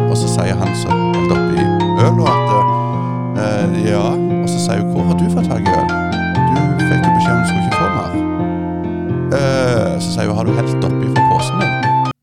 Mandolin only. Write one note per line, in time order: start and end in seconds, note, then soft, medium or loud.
0.66 0.88 C5 medium
0.90 1.11 A#4 medium
1.14 1.34 C5 medium
1.35 1.56 F5 medium
1.57 1.79 G#5 medium
1.80 2.24 A#5 medium
2.26 3.58 D5 medium
2.26 3.58 B5 loud
5.66 5.88 A5 loud
5.89 6.11 F5 loud
6.12 6.34 G5 medium
6.35 6.55 A5 medium
6.56 6.78 F5 medium
6.79 7.01 G5 medium
7.04 7.25 A5 medium
7.25 7.47 F5 loud
7.48 7.70 G5 medium
7.72 8.36 C5 medium
7.72 8.38 D#5 medium
11.16 11.37 A5 loud
11.39 11.60 D#5 medium
11.61 11.82 G5 loud
11.83 12.05 A5 medium
12.05 12.11 D#5 medium